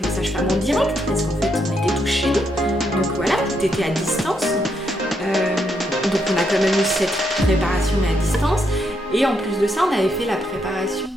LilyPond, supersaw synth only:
\new Staff \with { instrumentName = "Supersaw synth" } { \time 4/4 \key aes \major \tempo 4 = 130 <c' ees' aes'>8. <c' ees' c''>8. <c' ees' aes'>8. <c' ees' aes'>4 <c' ees' c''>8. | <des' f' aes'>8. <des' f' des''>8. <des' f' aes'>8. <des' f' aes'>4 <des' f' des''>8. | <bes ees' g'>8. <bes ees' c''>8. <bes ees' g'>8 <bes ees' g'>8. <bes ees' c''>8. <bes ees' g'>8 | <bes ees' g'>8. <bes ees' c''>16 <bes g'>8. <bes ees' c''>16 <bes ees' g'>8 <bes ees' g'>8 <bes ees' g'>8 <bes ees' g'>8 |
<c' ees' aes'>1~ | <c' ees' aes'>1 | }